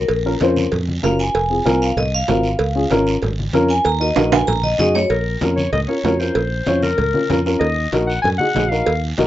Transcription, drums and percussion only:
0.09 cowbell loud
0.09 long guiro medium
0.27 high conga soft
0.40 cowbell medium
0.40 high conga medium
0.40 short guiro medium
0.56 high conga medium
0.56 short guiro medium
0.72 cowbell medium
0.72 high conga soft
0.72 low conga medium
0.72 long guiro medium
0.88 high conga medium
1.04 cowbell medium
1.04 high conga medium
1.04 low timbale medium
1.04 short guiro medium
1.19 short guiro medium
1.35 cowbell loud
1.35 long guiro medium
1.52 high conga soft
1.66 cowbell medium
1.66 high conga loud
1.66 short guiro medium
1.82 short guiro medium
1.97 cowbell medium
1.97 high conga soft
1.97 low conga medium
1.97 long guiro medium
2.28 cowbell medium
2.28 high conga medium
2.28 low conga medium
2.28 low timbale medium
2.28 short guiro medium
2.43 short guiro medium
2.59 cowbell loud
2.59 long guiro medium
2.76 high conga soft
2.90 cowbell medium
2.90 high conga loud
2.90 short guiro medium
3.07 short guiro medium
3.22 cowbell medium
3.22 high conga soft
3.22 low conga medium
3.22 long guiro medium
3.39 high conga medium
3.53 cowbell medium
3.53 high conga medium
3.53 short guiro medium
3.69 short guiro medium
3.84 cowbell loud
3.84 long guiro medium
4.01 high conga soft
4.16 cowbell medium
4.16 high conga loud
4.16 high timbale medium
4.16 short guiro medium
4.32 high conga medium
4.32 high timbale loud
4.32 short guiro medium
4.48 cowbell medium
4.48 high conga soft
4.48 low conga medium
4.48 long guiro medium
4.63 high conga medium
4.78 cowbell medium
4.78 high conga medium
4.78 short guiro medium
4.95 low timbale medium
4.95 short guiro medium
5.10 cowbell medium
5.10 long guiro medium
5.27 high conga soft
5.41 cowbell medium
5.41 high conga loud
5.41 short guiro medium
5.58 high conga medium
5.58 short guiro medium
5.73 cowbell medium
5.73 high conga soft
5.73 low conga medium
5.73 long guiro medium
6.04 cowbell medium
6.04 high conga medium
6.04 low timbale medium
6.04 short guiro medium
6.20 short guiro medium
6.35 cowbell loud
6.35 long guiro medium
6.52 high conga soft
6.66 cowbell medium
6.66 high conga loud
6.66 short guiro medium
6.82 high conga medium
6.82 short guiro medium
6.98 cowbell medium
6.98 high conga soft
6.98 low conga medium
6.98 long guiro medium
7.14 high conga medium
7.30 cowbell medium
7.30 high conga medium
7.30 low conga medium
7.30 short guiro medium
7.46 short guiro medium
7.61 cowbell medium
7.61 long guiro medium
7.77 high conga soft
7.93 cowbell medium
7.93 high conga loud
7.93 short guiro medium
8.10 short guiro medium
8.24 cowbell medium
8.24 high conga soft
8.24 low conga medium
8.24 long guiro medium
8.39 high conga medium
8.55 cowbell medium
8.55 high conga medium
8.55 low timbale medium
8.55 short guiro medium
8.72 short guiro medium
8.87 cowbell loud
8.87 long guiro medium
9.03 high conga soft
9.18 cowbell medium
9.18 high conga loud
9.18 short guiro medium

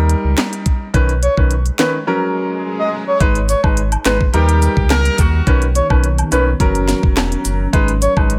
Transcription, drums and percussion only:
0.09 closed hi-hat medium
0.38 snare loud
0.38 clap medium
0.38 closed hi-hat medium
0.53 closed hi-hat medium
0.66 kick medium
0.66 closed hi-hat medium
0.94 kick loud
0.94 closed hi-hat medium
1.09 closed hi-hat soft
1.23 closed hi-hat medium
1.37 kick medium
1.51 closed hi-hat medium
1.66 closed hi-hat soft
1.79 snare loud
1.79 clap loud
1.79 closed hi-hat medium
3.21 kick loud
3.21 closed hi-hat medium
3.35 closed hi-hat soft
3.49 closed hi-hat medium
3.49 cabasa medium
3.63 kick medium
3.63 high woodblock medium
3.77 closed hi-hat medium
3.92 closed hi-hat soft
3.92 high woodblock medium
4.05 snare loud
4.05 clap loud
4.05 closed hi-hat medium
4.05 cabasa medium
4.21 kick loud
4.34 closed hi-hat medium
4.49 closed hi-hat medium
4.62 closed hi-hat medium
4.62 cabasa medium
4.77 kick loud
4.90 cross-stick loud
4.90 snare loud
4.90 clap loud
4.90 closed hi-hat medium
4.90 high woodblock medium
5.05 closed hi-hat medium
5.18 kick loud
5.18 closed hi-hat medium
5.18 cabasa medium
5.47 kick loud
5.47 closed hi-hat medium
5.62 closed hi-hat soft
5.75 closed hi-hat medium
5.75 cabasa medium
5.90 kick medium
5.90 high woodblock medium
6.04 closed hi-hat medium
6.18 closed hi-hat soft
6.18 high woodblock medium
6.32 closed hi-hat medium
6.32 cabasa medium
6.60 kick loud
6.60 closed hi-hat medium
6.75 closed hi-hat medium
6.89 snare medium
6.89 closed hi-hat medium
6.89 cabasa medium
7.03 kick loud
7.17 cross-stick loud
7.17 snare loud
7.17 clap loud
7.17 closed hi-hat medium
7.17 high woodblock medium
7.32 closed hi-hat medium
7.45 closed hi-hat medium
7.45 cabasa medium
7.73 kick loud
7.73 closed hi-hat medium
7.88 closed hi-hat soft
8.02 closed hi-hat medium
8.02 cabasa medium
8.17 kick medium
8.17 high woodblock medium
8.30 closed hi-hat medium

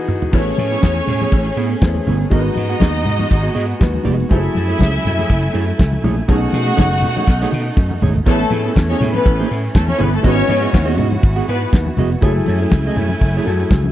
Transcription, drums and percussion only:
0.08 mid tom medium
0.22 floor tom medium
0.33 kick loud
0.33 crash medium
0.56 open hi-hat medium
0.56 muted conga soft
0.56 high conga medium
0.71 closed hi-hat medium
0.82 kick medium
0.82 snare loud
0.82 closed hi-hat medium
0.82 high conga medium
1.07 open hi-hat medium
1.07 muted conga soft
1.07 low conga medium
1.21 closed hi-hat soft
1.21 high conga medium
1.32 kick loud
1.32 closed hi-hat medium
1.32 muted conga soft
1.57 open hi-hat medium
1.57 muted conga soft
1.71 closed hi-hat soft
1.82 kick loud
1.82 snare loud
1.82 closed hi-hat medium
1.95 high conga medium
2.06 open hi-hat medium
2.06 low conga medium
2.21 closed hi-hat soft
2.31 kick loud
2.31 closed hi-hat medium
2.55 open hi-hat medium
2.55 muted conga soft
2.55 high conga medium
2.70 closed hi-hat medium
2.80 kick loud
2.80 snare loud
2.80 closed hi-hat medium
2.80 muted conga soft
2.80 high conga medium
3.05 open hi-hat medium
3.05 low conga medium
3.19 closed hi-hat soft
3.19 high conga medium
3.30 kick loud
3.30 closed hi-hat medium
3.30 muted conga soft
3.56 open hi-hat medium
3.70 closed hi-hat soft
3.81 kick loud
3.81 snare loud
3.81 closed hi-hat medium
3.94 high conga medium
4.05 open hi-hat medium
4.05 low conga medium
4.20 closed hi-hat soft
4.31 kick loud
4.31 closed hi-hat soft
4.55 open hi-hat medium
4.55 muted conga soft
4.55 high conga medium
4.70 closed hi-hat medium
4.79 kick medium
4.79 snare loud
4.79 closed hi-hat medium
4.79 muted conga soft
4.79 high conga medium
5.05 open hi-hat medium
5.05 muted conga soft
5.05 low conga medium
5.19 closed hi-hat soft
5.19 high conga medium
5.30 kick loud
5.30 closed hi-hat medium
5.55 open hi-hat medium
5.68 closed hi-hat medium
5.79 kick loud
5.79 snare loud
5.79 closed hi-hat medium
5.93 high conga medium
6.04 open hi-hat medium
6.04 low conga medium
6.19 closed hi-hat soft
6.28 kick loud
6.28 closed hi-hat soft
6.28 low conga medium
6.52 open hi-hat medium
6.52 high conga medium
6.67 closed hi-hat medium
6.77 kick medium
6.77 snare loud
6.77 closed hi-hat medium
6.77 muted conga soft
6.77 high conga medium
7.02 open hi-hat medium
7.02 muted conga soft
7.02 low conga medium
7.17 closed hi-hat soft
7.17 high conga medium
7.27 kick loud
7.27 snare medium
7.27 muted conga soft
7.42 snare medium
7.52 high tom medium
7.52 muted conga soft
7.76 kick loud
7.76 muted conga soft
7.91 mid tom medium
7.91 high conga medium
8.02 floor tom loud
8.02 low conga medium
8.16 floor tom medium
8.26 kick loud
8.26 crash medium
8.50 open hi-hat medium
8.50 muted conga soft
8.50 high conga medium
8.65 closed hi-hat medium
8.75 kick medium
8.75 snare loud
8.75 closed hi-hat medium
8.75 high conga medium
9.01 open hi-hat medium
9.01 muted conga soft
9.01 low conga medium
9.14 closed hi-hat medium
9.14 high conga medium
9.24 kick loud
9.24 closed hi-hat medium
9.24 muted conga soft
9.51 open hi-hat medium
9.64 closed hi-hat soft
9.75 kick loud
9.75 snare loud
9.75 closed hi-hat medium
9.75 muted conga soft
9.88 high conga medium
9.99 open hi-hat medium
9.99 low conga medium
10.13 closed hi-hat soft
10.24 kick loud
10.24 closed hi-hat soft
10.24 muted conga soft
10.48 open hi-hat medium
10.48 muted conga soft
10.48 high conga medium
10.62 closed hi-hat medium
10.73 kick loud
10.73 snare loud
10.73 closed hi-hat medium
10.73 muted conga soft
10.73 high conga medium
10.97 open hi-hat medium
10.97 muted conga soft
10.97 low conga medium
11.12 closed hi-hat soft
11.12 high conga medium
11.23 kick loud
11.23 closed hi-hat medium
11.48 open hi-hat medium
11.48 muted conga soft
11.62 closed hi-hat soft
11.73 kick loud
11.73 snare loud
11.73 closed hi-hat medium
11.86 high conga medium
11.97 open hi-hat medium
11.97 low conga medium
12.12 closed hi-hat soft
12.21 kick loud
12.21 closed hi-hat soft
12.21 muted conga soft
12.46 open hi-hat medium
12.46 muted conga soft
12.46 high conga medium
12.60 closed hi-hat medium
12.70 kick loud
12.70 snare loud
12.70 closed hi-hat medium
12.70 high conga medium
12.96 open hi-hat medium
12.96 low conga medium
13.09 closed hi-hat soft
13.09 high conga medium
13.21 kick loud
13.21 closed hi-hat medium
13.45 open hi-hat medium
13.45 muted conga soft
13.60 closed hi-hat soft
13.70 kick loud
13.70 snare loud
13.70 closed hi-hat medium
13.70 muted conga soft
13.84 high conga medium

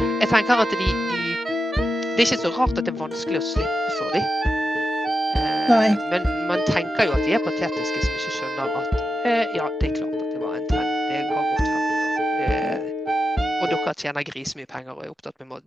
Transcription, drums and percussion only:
0.87 kick medium
1.77 kick medium
2.67 kick medium
3.56 kick medium
4.46 kick medium
5.35 kick medium
6.25 kick medium
7.14 kick medium
8.03 kick medium
8.92 kick medium
9.81 kick medium
10.70 kick medium
11.59 kick medium
12.48 kick medium
13.37 kick medium

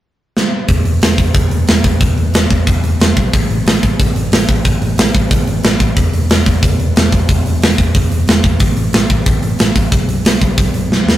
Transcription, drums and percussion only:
0.37 snare medium
0.68 kick medium
0.68 open hi-hat medium
0.85 open hi-hat soft
1.02 snare loud
1.02 open hi-hat medium
1.18 kick medium
1.18 open hi-hat medium
1.34 kick loud
1.34 open hi-hat medium
1.51 open hi-hat medium
1.67 snare medium
1.67 open hi-hat medium
1.84 kick medium
1.84 open hi-hat medium
2.01 kick loud
2.01 open hi-hat medium
2.18 open hi-hat soft
2.34 snare loud
2.34 open hi-hat medium
2.50 kick medium
2.50 open hi-hat soft
2.67 kick loud
2.67 open hi-hat medium
2.84 open hi-hat soft
3.00 snare loud
3.00 open hi-hat medium
3.17 kick medium
3.17 open hi-hat medium
3.33 kick loud
3.33 open hi-hat medium
3.50 open hi-hat soft
3.66 snare loud
3.66 open hi-hat medium
3.83 kick medium
3.83 open hi-hat medium
4.00 kick medium
4.00 open hi-hat medium
4.16 open hi-hat medium
4.32 snare loud
4.32 open hi-hat medium
4.49 kick medium
4.49 open hi-hat medium
4.65 kick medium
4.65 open hi-hat medium
4.82 open hi-hat medium
4.98 snare loud
4.98 open hi-hat medium
5.15 kick medium
5.15 open hi-hat soft
5.31 kick loud
5.31 open hi-hat medium
5.47 open hi-hat medium
5.63 snare loud
5.63 open hi-hat medium
5.80 kick medium
5.80 open hi-hat soft
5.96 kick medium
5.96 open hi-hat medium
6.13 open hi-hat medium
6.30 snare loud
6.30 open hi-hat medium
6.46 kick medium
6.46 open hi-hat soft
6.63 kick loud
6.63 open hi-hat medium
6.80 open hi-hat soft
6.96 snare loud
6.96 open hi-hat medium
7.12 kick medium
7.12 open hi-hat medium
7.29 kick medium
7.29 open hi-hat medium
7.46 open hi-hat medium
7.62 snare loud
7.62 open hi-hat medium
7.78 kick medium
7.78 open hi-hat soft
7.95 kick medium
7.95 open hi-hat medium
8.12 open hi-hat soft
8.28 snare loud
8.28 open hi-hat medium
8.44 kick medium
8.44 open hi-hat medium
8.60 kick medium
8.60 open hi-hat medium
8.77 open hi-hat medium
8.93 snare loud
8.93 open hi-hat medium
9.10 kick medium
9.10 open hi-hat soft
9.26 kick loud
9.26 open hi-hat medium
9.43 open hi-hat medium
9.59 snare loud
9.59 open hi-hat medium
9.76 kick medium
9.76 open hi-hat medium
9.92 kick loud
9.92 open hi-hat medium
10.09 open hi-hat medium
10.25 snare loud
10.25 open hi-hat medium
10.41 kick medium
10.41 open hi-hat medium
10.58 kick loud
10.58 open hi-hat medium
10.74 open hi-hat medium
10.92 snare medium
11.09 snare medium

